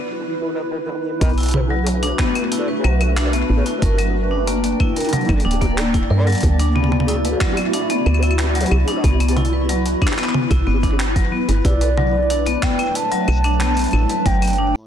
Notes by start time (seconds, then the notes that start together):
Already playing: E4 B4
1.21 B1 A3 B3 D4 F#4 B4, kick, closed hi-hat
1.29 closed hi-hat
1.33 closed hi-hat
1.38 E4, closed hi-hat
1.40 closed hi-hat
1.43 closed hi-hat
1.46 closed hi-hat
1.48 closed hi-hat
1.51 B4, closed hi-hat, mid tom
1.70 F#3
1.87 closed hi-hat
2.03 D4, closed hi-hat
2.19 B3, kick, clap
2.35 B3, closed hi-hat, claves
2.52 E4, closed hi-hat
2.68 B4
2.84 B1 F#3, claves
3.01 closed hi-hat, claves
3.17 D4, clap, closed hi-hat
3.33 B3, closed hi-hat
3.50 A1 B3
3.66 E4, closed hi-hat
3.82 G1 A#3 A#4 D5 G5, kick, closed hi-hat
3.98 F#3, closed hi-hat, claves
4.31 D4
4.47 A#3, closed hi-hat
4.64 A#3, closed hi-hat
4.80 E4, kick, claves
4.96 A#4, closed hi-hat
5.00 closed hi-hat
5.05 closed hi-hat
5.09 F#3, closed hi-hat
5.13 closed hi-hat, mid tom
5.17 closed hi-hat
5.21 closed hi-hat
5.25 closed hi-hat
5.29 G1, kick, closed hi-hat, claves
5.40 closed hi-hat
5.45 D1 D4
5.51 closed hi-hat
5.61 A#3, kick, closed hi-hat
5.78 A#3, clap, closed hi-hat
5.94 E4, kick, closed hi-hat
6.10 G2 A#4
6.27 F#3, closed hi-hat
6.30 closed hi-hat
6.32 closed hi-hat
6.35 closed hi-hat
6.38 closed hi-hat
6.40 D2 A3 E4 F#4, kick, closed hi-hat
6.43 closed hi-hat
6.59 D4, closed hi-hat
6.76 B3, mid tom
6.84 mid tom
6.92 B3, mid tom
7.00 mid tom
7.08 E4, closed hi-hat
7.25 B4, closed hi-hat
7.41 F#3, kick, clap, claves
7.57 closed hi-hat, claves
7.73 D4, closed hi-hat
7.90 B3, closed hi-hat
8.06 D2 B3, claves
8.14 claves
8.23 E4, closed hi-hat, claves
8.31 claves
8.39 B4, clap, closed hi-hat
8.55 F#3, closed hi-hat
8.61 closed hi-hat
8.66 closed hi-hat
8.71 C2, claves
8.88 D4, closed hi-hat
9.04 C2 B3 B4, kick, closed hi-hat
9.20 B3, closed hi-hat, claves
9.28 closed hi-hat
9.36 E4, closed hi-hat, mid tom
9.45 closed hi-hat
9.53 B4
9.69 F#3, closed hi-hat
9.86 closed hi-hat
10.02 D4, kick, claves
10.07 clap
10.13 clap
10.18 B3, clap, closed hi-hat
10.24 clap
10.29 clap
10.34 B3, mid tom
10.51 C2 E4, kick, closed hi-hat, claves
10.67 G1 B3
10.83 D4, kick, closed hi-hat
11.00 clap, closed hi-hat
11.16 F#3, kick, closed hi-hat
11.32 B3
11.48 G1 B4, closed hi-hat
11.65 B1 F#3 A3 D4 E4 D5, kick, closed hi-hat
11.81 B4, closed hi-hat
11.98 F#3, mid tom
12.30 D4, closed hi-hat
12.46 B3, closed hi-hat
12.62 B3 G5, kick, clap, claves
12.79 E4, closed hi-hat, claves
12.95 B4 A5, closed hi-hat
13.12 F#3, closed hi-hat
13.28 B1, claves
13.44 D4, closed hi-hat, claves
13.60 B3, clap, closed hi-hat
13.77 B3, closed hi-hat
13.79 closed hi-hat
13.81 closed hi-hat
13.84 closed hi-hat
13.86 closed hi-hat
13.88 closed hi-hat
13.91 A1 E4, closed hi-hat, claves
14.09 B4, closed hi-hat
14.26 G1 F#3 G5, kick, closed hi-hat
14.42 closed hi-hat, claves
14.45 closed hi-hat
14.47 closed hi-hat
14.50 closed hi-hat
14.53 closed hi-hat
14.56 D4, closed hi-hat